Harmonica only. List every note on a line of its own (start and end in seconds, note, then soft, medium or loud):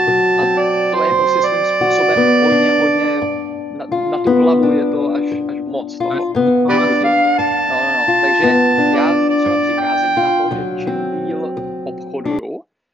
0.00 0.61 A5 medium
0.59 0.96 D5 medium
0.94 1.48 C5 medium
1.46 3.51 D5 loud
6.69 6.77 G4 medium
6.69 6.77 B4 medium
6.69 7.03 D5 medium
7.04 7.37 F5 medium
7.39 8.97 A5 loud
8.96 9.29 D5 medium
9.30 9.82 D5 medium
9.80 10.48 G5 loud